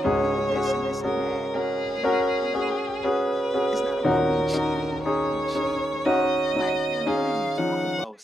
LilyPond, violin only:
\new Staff \with { instrumentName = "Violin" } { \time 4/4 \key ees \minor \tempo 4 = 60 des''4 bes'8 aes'4. ces''4 | bes'4 des''4 ees''4 f''8 ges''8 | }